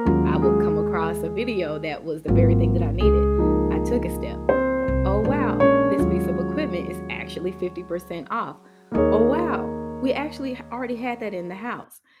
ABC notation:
X:1
M:4/4
L:1/8
Q:"Swing 16ths" 1/4=81
K:Ebdor
V:1 name="Grand piano"
[B,B] [A,A]4 z3 | [A,A]4 [Cc]3 [Dd]- | [Dd]6 z2 | [B,EAd]8 |]
V:2 name="Grand piano"
[G,A,DF] z4 z [G,B,CF] z | z [F,B,E]4- [F,B,E] [A,B,=D]2 | [G,A,DF]8 | z8 |]
V:3 name="Upright bass" clef=bass
E,,4- E,, B,,, A,,,2 | D,,4- D,, C,, B,,,2 | E,,4- E,, D,, z2 | E,,8 |]